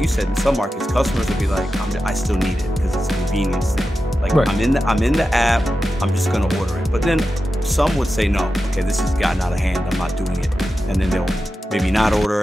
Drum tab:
CC |------------------------------------------------|x-----------------------------------------------|------------------------------------------------|------------------------------------------------|
HH |x-----x-----x--x--x--x--x--x--x--x--x-----x-----|x-----x-----x--x--x--x--x--x--x--x--x-----o-----|x-----x-----x--x--x--x--x--x--x--x--x-----o-----|x-----x-----x--x--x--x--x--x--x--x--x-----o-----|
SH |------x--------x--x--------x--x--------x--x-----|------x--------x--x--------x--x--------x--x-----|------x--------x--x--------x--x--------x--x-----|------x--------x--x--------x--x--------x--x-----|
SD |---o--------o-----------------------o---o---o---|------------o-----r--------------r--o-----------|------------o-----------------------o--r--------|------------o-----r--------------r--o-----------|
BD |o-----------------------------o--------o--------|o-----------------------------o--------o--------|o-----------------------------o--------o--------|o-----------------------------o--------o--------|

CC |------------------------------------------------|------------------------------------------------|------------------------------------------------|------------------------------------------------|
HH |x-----x-----x--x--x--x--x--x--x--x--x-----o-----|x-----x-----x--x--x--x--x--x--x--x--x-----o-----|x-----x-----x--x--x--x--x--x--x--x--x-----o-----|x-----x-----x--x--x--x--x--x--x--x--x-----o-----|
SH |------x--------x--x--------x--x--------x--x-----|------x--------x--x--------x--x--------x--x-----|------x--------x--x--------x--x--------x--x-----|------x--------x--x--------x--x--------x--x-----|
SD |---o--------o-----------------------o--r--------|------------o-----r--------------r--o-----------|------------o-----------------------o--r--------|------------o-----r--------------r--o-----------|
BD |o-----------------------------o--------o--------|o-----------------------------o--------o--------|o-----------------------------o--------o--------|o-----------------------------o--------o--------|

CC |------------------------------------------------|
HH |x-----x-----x--x--x--x--x--x--x--x--x-----o-----|
SH |------x--------x--x--------x--x--------x--x-----|
SD |---o--------o-----------------o-----o--o--o--o--|
BD |o-----------------------------o--------o--------|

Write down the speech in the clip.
you said, in some markets, customers will be like, I'm, I still need it because it's a convenience thing. Like right. I'm in the I'm in the app, I'm just gonna order it. But then some would say, no, okay, this has gotten out of hand. I'm not doing it. And then they'll maybe not order